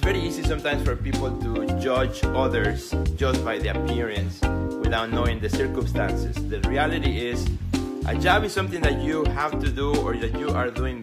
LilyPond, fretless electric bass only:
\new Staff \with { instrumentName = "Fretless electric bass" } { \clef bass \time 4/4 \key g \minor \tempo 4 = 109 g,,8 r16 g,,16 r16 g,,8 g,,8. g,,16 r16 f,16 r16 g,,16 r16 | f,,8. c,16 r16 ees,8 ees,8 r16 c,8 ees,16 r16 f,16 r16 | f,,8 r16 f,,16 r16 f,,8 f,,8. bes,,8 a,,8 g,,8 | g,,8. d,16 r16 f,,8 f,,8 r16 d,8 f,,16 r16 g,16 r16 |
g,,8 r16 g,,16 r16 g,,8 g,,8. g,,16 r16 f,16 r16 c,16 r16 | }